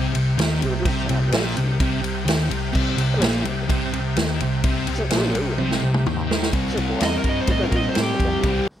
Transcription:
Already playing: C2 C3 G4 C5 E5 G5
0.14 C2 C3, ride
0.38 D#2 D#3, snare, ride
0.62 C2 C3, ride
0.85 C2 C3, kick, ride
1.09 C2 C3, ride
1.32 A#1 A#2, snare, ride
1.57 C2 C3, ride
1.80 C2 C3, kick, ride
2.02 C2 C3, ride
2.26 D#2 D#3, snare, ride
2.50 C2 C3, ride
2.73 C2 C3 G4 C5 E5 G5, kick, crash
2.97 C2 C3, ride
3.19 A#1 A#2, snare, ride
3.44 C2 C3, ride
3.69 C2 C3, kick, ride
3.94 C2 C3, ride
4.17 D#2 D#3, snare, ride
4.40 C2 C3, ride
4.64 C2 C3, kick, ride
4.87 C2 C3, ride
5.11 A#1 A#2, snare, ride
5.35 C2 C3, ride
5.58 C2 C3, high tom
5.71 snare
5.81 C2 C3
5.94 mid tom
6.06 D#2 D#3, mid tom
6.31 snare
6.43 snare
6.53 C2 C3 G3 C4, kick, ride
6.77 C2, ride
7.01 E2 D#5, snare, ride
7.18 A#4
7.24 G2, kick, ride
7.29 D#5
7.41 C5
7.47 A2 D#5, kick, ride
7.63 A#4
7.71 A#2, kick, ride
7.76 D#5
7.89 C5
7.95 A2, snare, ride
8.01 G4
8.19 F2, kick, ride
8.43 C2 C3 G3, kick, ride
8.48 C4

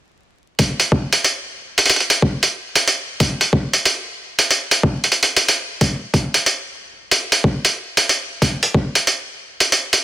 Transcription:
0.59 kick, closed hi-hat
0.80 closed hi-hat
0.92 kick
1.13 closed hi-hat
1.24 closed hi-hat
1.78 closed hi-hat
1.86 closed hi-hat
1.90 closed hi-hat
1.96 closed hi-hat
2.00 closed hi-hat
2.10 closed hi-hat
2.22 kick
2.43 closed hi-hat
2.75 closed hi-hat
2.88 closed hi-hat
3.20 kick, closed hi-hat
3.41 closed hi-hat
3.53 kick
3.74 closed hi-hat
3.85 closed hi-hat
4.39 closed hi-hat
4.51 closed hi-hat
4.71 closed hi-hat
4.83 kick
5.04 closed hi-hat
5.12 closed hi-hat
5.23 closed hi-hat
5.37 closed hi-hat
5.49 closed hi-hat
5.81 kick, closed hi-hat
6.14 kick, closed hi-hat
6.34 closed hi-hat
6.46 closed hi-hat
7.11 closed hi-hat
7.32 closed hi-hat
7.44 kick
7.65 closed hi-hat
7.97 closed hi-hat
8.09 closed hi-hat
8.42 kick, closed hi-hat
8.63 closed hi-hat
8.74 kick
8.95 closed hi-hat
9.07 closed hi-hat
9.60 closed hi-hat
9.72 closed hi-hat
9.93 closed hi-hat

